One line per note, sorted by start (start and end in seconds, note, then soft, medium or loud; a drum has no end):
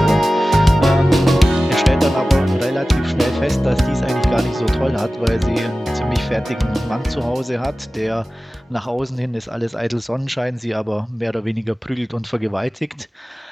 0.00 0.15 G#1 medium
0.00 0.07 F#3 loud
0.00 1.39 F#3 medium
0.00 0.07 A#3 medium
0.00 0.49 A#3 medium
0.00 0.08 D#4 medium
0.00 0.11 D#4 medium
0.00 0.80 D#4 medium
0.00 0.08 G#4 loud
0.00 0.49 G#4 medium
0.00 0.79 G#4 medium
0.00 0.78 A#4 medium
0.00 1.37 A#4 medium
0.00 0.49 C#5 loud
0.07 0.54 F#3 loud
0.07 0.55 A#3 medium
0.07 0.55 D#4 medium
0.07 0.55 G#4 loud
0.07 muted clean electric guitar stroke soft
0.07 closed hi-hat soft
0.22 muted clean electric guitar stroke soft
0.22 closed hi-hat medium
0.37 muted clean electric guitar stroke medium
0.52 0.75 G#1 medium
0.52 0.67 D#4 medium
0.52 0.66 G#4 medium
0.52 0.65 A#4 medium
0.52 closed hi-hat medium
0.66 0.81 D#4 medium
0.66 0.82 G#4 medium
0.66 0.82 A#4 medium
0.66 kick medium
0.66 closed hi-hat soft
0.81 1.05 F#1 loud
0.81 1.20 F#3 medium
0.81 1.12 F#3 medium
0.81 1.00 C#4 medium
0.81 1.20 C#4 medium
0.81 1.40 F4 medium
0.81 0.96 F4 medium
0.81 1.20 F4 medium
0.81 1.12 F4 medium
0.81 1.20 A#4 medium
0.81 1.12 A#4 medium
0.81 0.96 C#5 loud
0.81 snare medium
0.96 muted clean electric guitar stroke soft
1.12 1.35 F1 loud
1.12 muted clean electric guitar stroke soft
1.12 snare medium
1.27 1.43 C#4 medium
1.27 1.42 F4 medium
1.27 1.42 C#5 medium
1.27 snare medium
1.41 1.65 E2 loud
1.41 3.77 E3 medium
1.41 1.60 F#3 medium
1.41 1.61 G#3 medium
1.41 1.60 D#4 medium
1.41 1.57 D#4 medium
1.41 1.60 E4 medium
1.41 3.77 F#4 medium
1.41 1.55 F#4 medium
1.41 3.77 G#4 medium
1.41 1.61 G#4 medium
1.41 10.29 D#5 medium
1.41 kick loud
1.41 crash medium
1.56 muted clean electric guitar stroke medium
1.71 2.47 F#3 loud
1.71 1.86 G#3 medium
1.71 2.47 D#4 medium
1.71 1.87 D#4 medium
1.71 2.47 E4 medium
1.71 1.86 F#4 medium
1.71 2.47 G#4 loud
1.71 closed hi-hat medium
1.86 2.09 E2 medium
1.86 2.01 D#4 medium
1.86 2.01 F#4 medium
1.86 kick loud
2.01 muted clean electric guitar stroke soft
2.01 snare loud
2.01 closed hi-hat medium
2.16 2.30 G#3 medium
2.16 2.31 D#4 medium
2.16 2.31 G#4 medium
2.31 2.53 F#2 medium
2.31 2.50 G#3 medium
2.31 2.46 D#4 medium
2.31 2.45 F#4 medium
2.31 kick medium
2.31 closed hi-hat medium
2.46 muted clean electric guitar stroke soft
2.46 snare soft
2.61 closed hi-hat medium
2.76 muted clean electric guitar stroke soft
2.90 3.13 E2 medium
2.90 3.09 G#3 medium
2.90 3.05 D#4 medium
2.90 3.03 F#4 loud
2.90 kick loud
2.90 closed hi-hat medium
3.05 muted clean electric guitar stroke medium
3.19 3.42 D#2 medium
3.19 3.35 B4 medium
3.19 3.34 D#5 medium
3.19 muted clean electric guitar stroke soft
3.19 snare medium
3.19 closed hi-hat medium
3.34 3.63 A#4 medium
3.34 3.63 C#5 medium
3.34 muted clean electric guitar stroke soft
3.49 3.72 C2 medium
3.49 closed hi-hat medium
3.64 3.79 G#4 medium
3.64 3.93 B4 medium
3.64 muted clean electric guitar stroke soft
3.78 4.02 B1 loud
3.78 3.98 F#3 medium
3.78 6.15 G#3 medium
3.78 3.97 B3 medium
3.78 8.21 B3 medium
3.78 3.98 B3 medium
3.78 3.93 D#4 medium
3.78 3.98 D#4 medium
3.78 3.92 G#4 medium
3.78 3.99 G#4 loud
3.78 kick loud
3.78 closed hi-hat medium
3.93 muted clean electric guitar stroke soft
4.08 4.84 F#3 medium
4.08 4.84 B3 medium
4.08 4.23 B3 medium
4.08 4.84 D#4 medium
4.08 4.23 D#4 medium
4.08 4.16 F#4 medium
4.08 4.22 G#4 medium
4.08 closed hi-hat medium
4.16 4.88 G#4 loud
4.23 4.46 B1 loud
4.23 4.38 B3 medium
4.23 4.38 D#4 medium
4.23 4.38 G#4 medium
4.23 kick medium
4.38 snare loud
4.38 closed hi-hat medium
4.54 4.67 B3 medium
4.54 4.68 D#4 medium
4.54 4.68 G#4 medium
4.68 4.91 D#2 medium
4.68 4.87 B3 medium
4.68 4.84 D#4 medium
4.68 4.83 A#4 loud
4.68 kick medium
4.68 closed hi-hat medium
4.84 muted clean electric guitar stroke soft
4.98 muted clean electric guitar stroke soft
4.98 closed hi-hat medium
5.13 muted clean electric guitar stroke soft
5.27 5.50 F2 medium
5.27 5.46 B3 medium
5.27 5.42 D#4 medium
5.27 5.42 A#4 loud
5.27 kick loud
5.27 closed hi-hat medium
5.41 5.70 F#3 medium
5.41 5.71 B3 medium
5.41 5.71 D#4 medium
5.41 5.71 G#4 loud
5.41 muted clean electric guitar stroke soft
5.41 kick medium
5.56 5.76 B3 medium
5.56 5.72 D#4 medium
5.56 5.71 G#4 medium
5.56 snare medium
5.56 closed hi-hat medium
5.72 muted clean electric guitar stroke medium
5.86 6.09 D2 loud
5.86 6.06 F#3 loud
5.86 6.06 B3 loud
5.86 6.06 D#4 medium
5.86 6.06 G#4 loud
5.86 muted clean electric guitar stroke soft
5.86 closed hi-hat medium
6.01 6.15 B3 soft
6.01 6.17 D#4 medium
6.01 6.16 G#4 medium
6.15 6.39 C#2 loud
6.15 8.23 C#3 medium
6.15 6.35 F3 medium
6.15 6.35 B3 medium
6.15 6.35 D#4 medium
6.15 6.31 F4 medium
6.15 8.23 F4 medium
6.15 6.35 A#4 loud
6.15 6.30 A#4 medium
6.15 10.29 A#4 medium
6.15 kick loud
6.15 closed hi-hat medium
6.31 muted clean electric guitar stroke medium
6.45 7.21 F3 loud
6.45 6.60 B3 medium
6.45 7.21 B3 medium
6.45 7.21 D#4 medium
6.45 6.59 F4 medium
6.45 7.22 A#4 loud
6.45 6.59 A#4 medium
6.45 closed hi-hat medium
6.60 6.84 C#2 loud
6.60 6.73 B3 soft
6.60 6.74 F4 medium
6.60 6.74 A#4 medium
6.60 kick medium
6.75 snare loud
6.75 closed hi-hat medium
6.89 7.03 B3 medium
6.89 7.03 F4 medium
6.89 7.05 B4 medium
7.04 7.28 D#2 loud
7.04 7.24 B3 medium
7.04 7.18 F4 medium
7.04 7.18 A#4 medium
7.04 kick medium
7.04 closed hi-hat medium
7.19 muted clean electric guitar stroke medium
7.19 snare soft
7.35 closed hi-hat medium
7.49 muted clean electric guitar stroke soft
7.63 7.88 C#2 medium
7.63 7.83 B3 medium
7.63 7.79 F4 medium
7.63 7.78 A#4 medium
7.63 7.79 B4 medium
7.63 7.79 D#5 medium
7.63 kick medium
7.63 closed hi-hat medium
7.79 8.08 A#4 medium
7.79 8.08 C#5 medium
7.79 muted clean electric guitar stroke soft
7.93 8.17 B1 medium
7.93 muted clean electric guitar stroke soft
7.93 snare medium
7.93 closed hi-hat medium
8.09 8.37 A#4 medium
8.09 muted clean electric guitar stroke soft
8.24 8.47 F#1 medium
8.24 8.72 F#3 loud
8.24 10.31 F#3 medium
8.24 8.72 A#3 medium
8.24 8.72 D#4 medium
8.24 10.31 G#4 medium
8.24 8.73 G#4 loud
8.24 closed hi-hat medium
8.39 muted clean electric guitar stroke soft
8.53 8.77 F#1 loud
8.53 8.73 A#3 medium
8.53 8.68 D#4 medium
8.53 8.67 G#4 medium
8.53 kick loud
8.53 closed hi-hat medium
8.69 muted clean electric guitar stroke soft
8.83 9.60 F#3 medium
8.83 8.98 A#3 medium
8.83 9.60 A#3 medium
8.83 8.98 D#4 medium
8.83 9.60 D#4 medium
8.83 8.98 G#4 medium
8.83 9.60 A#4 loud
8.83 closed hi-hat medium
8.99 9.22 F#1 loud
8.99 9.12 A#3 soft
8.99 9.12 D#4 medium
8.99 9.13 G#4 medium
8.99 kick loud
9.13 muted clean electric guitar stroke soft
9.13 snare loud
9.13 closed hi-hat medium
9.28 9.42 A#3 soft
9.28 9.43 D#4 medium
9.28 9.43 G#4 medium
9.43 9.66 G#1 medium
9.43 9.62 A#3 medium
9.43 9.59 D#4 medium
9.43 9.59 A#4 medium
9.43 kick medium
9.43 closed hi-hat medium
9.59 muted clean electric guitar stroke soft
9.74 closed hi-hat medium
9.89 muted clean electric guitar stroke soft
10.03 10.32 F#1 medium
10.03 10.16 D#3 medium
10.03 10.22 A#3 medium
10.03 10.16 C#4 medium
10.03 10.18 D#4 medium
10.03 10.16 A#4 medium
10.03 10.18 A#4 medium
10.03 kick loud
10.03 closed hi-hat medium
10.17 10.33 F#3 medium
10.17 10.32 A#3 medium
10.17 10.33 D#4 medium
10.17 10.33 F#4 medium
10.17 muted clean electric guitar stroke medium
10.17 kick medium
10.32 10.55 F1 medium
10.32 10.46 E3 medium
10.32 10.91 F3 medium
10.32 10.51 A3 medium
10.32 10.46 C4 medium
10.32 10.91 E4 medium
10.32 10.48 E4 medium
10.32 10.91 G4 medium
10.32 10.48 G4 medium
10.32 10.91 A4 medium
10.32 10.46 A4 medium
10.32 snare medium
10.48 muted clean electric guitar stroke soft
10.48 high tom medium
10.62 10.85 F#1 medium
10.62 10.88 E3 medium
10.62 10.81 F3 medium
10.62 10.81 A3 medium
10.62 10.88 C4 medium
10.62 10.82 E4 medium
10.62 10.82 G4 loud
10.62 10.88 A4 loud
10.62 muted clean electric guitar stroke soft
10.62 mid tom medium
10.77 10.93 A3 soft
10.77 10.92 E4 medium
10.77 10.92 G4 medium
10.77 floor tom medium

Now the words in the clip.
Und ähm, er stellt dann aber relativ schnell fest, dass dies eigentlich gar nicht so toll hat, weil sie einen ziemlich fertigen Mann zu Hause hat, der nach außen hin ist alles eitel Sonnenschein, sie aber mehr oder weniger prügelt und vergewaltigt.